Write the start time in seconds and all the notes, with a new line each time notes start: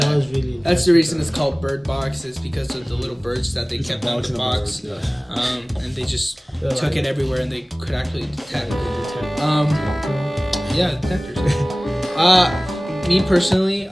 0.02 snare, closed hi-hat
0.19 snare
0.34 G#1, kick, closed hi-hat
0.52 G1
0.69 E1, kick, closed hi-hat
1.02 closed hi-hat
1.18 E1, snare
1.35 muted picked electric bass stroke, snare, closed hi-hat
1.52 E2
1.69 closed hi-hat
1.85 D2, kick, closed hi-hat
2.02 D2, closed hi-hat
2.20 snare
2.36 E2, closed hi-hat
2.53 kick, snare
2.69 muted picked electric bass stroke, snare, closed hi-hat
2.87 E1, kick
3.02 snare, closed hi-hat
3.20 G1
3.36 E1, kick, closed hi-hat
3.69 E1, closed hi-hat
3.86 snare
4.02 muted picked electric bass stroke, snare, closed hi-hat
4.20 G1
4.36 closed hi-hat
4.52 E1, kick, closed hi-hat
4.68 closed hi-hat
4.87 muted picked electric bass stroke
5.03 B1, kick, snare, closed hi-hat
5.36 snare, closed hi-hat
5.54 snare
5.69 G#1, kick, closed hi-hat
5.86 G1
6.03 E1, kick, closed hi-hat
6.38 closed hi-hat
6.53 E1, snare
6.70 muted picked electric bass stroke, snare, closed hi-hat
6.87 E2
7.04 snare, closed hi-hat
7.20 D2, kick, closed hi-hat
7.36 D2, closed hi-hat
7.54 snare
7.71 E2, closed hi-hat
7.87 E1, kick, closed hi-hat
8.04 E2, snare, closed hi-hat
8.20 D2, snare
8.37 snare, open hi-hat
8.54 G1, snare
8.70 E1 E3 G#3 B3 D4 G4, kick, closed hi-hat
8.87 muted clean electric guitar stroke
9.03 G#3, muted clean electric guitar stroke, closed hi-hat
9.21 G#1 G#3 D4 G4
9.37 muted clean electric guitar stroke, snare, closed hi-hat, tambourine
9.54 G#3, muted clean electric guitar stroke
9.70 G1 G#3 B3 D4 E4 G4, muted clean electric guitar stroke, closed hi-hat
9.87 B3, muted clean electric guitar stroke, kick
10.03 G3 G#3 B3 D4 G4, closed hi-hat
10.10 G#3
10.20 muted clean electric guitar stroke
10.37 G#1, muted clean electric guitar stroke, kick, snare, closed hi-hat
10.53 G#3 D4 G#4, closed hi-hat
10.70 B1, muted clean electric guitar stroke, snare, closed hi-hat, tambourine
10.87 snare
11.02 D2 G#3 B3 D4 G4, kick, open hi-hat
11.19 muted clean electric guitar stroke
11.35 E1 E3 G#3 B3 D4 G4 G#4, kick, closed hi-hat
11.54 muted clean electric guitar stroke
11.69 G#3, muted clean electric guitar stroke, closed hi-hat
11.84 B1 G#3 D4 G4, snare
12.02 snare, closed hi-hat, tambourine
12.19 G#3, muted clean electric guitar stroke
12.33 B1 G#3 B3 D4 E4 G4, muted clean electric guitar stroke, closed hi-hat
12.52 B3, muted clean electric guitar stroke, kick
12.66 G3 G#3 B3 D4 G4, closed hi-hat
12.70 G4
12.76 G#4
12.85 muted clean electric guitar stroke, snare
13.02 D2, muted clean electric guitar stroke, closed hi-hat
13.18 G#3 D4 G#4, kick, snare, closed hi-hat
13.34 G#3 D4 G4, muted picked electric bass stroke, snare, closed hi-hat, tambourine
13.51 muted clean electric guitar stroke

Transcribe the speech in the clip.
that was really. That's the reason it's called Bird Box is because of the little birds that they It's a kept on box the in box, bird, yeah. um, and they just They're took like, it everywhere, and they could actually detect. like a detect Um, detector. yeah, detectors. uh, me personally,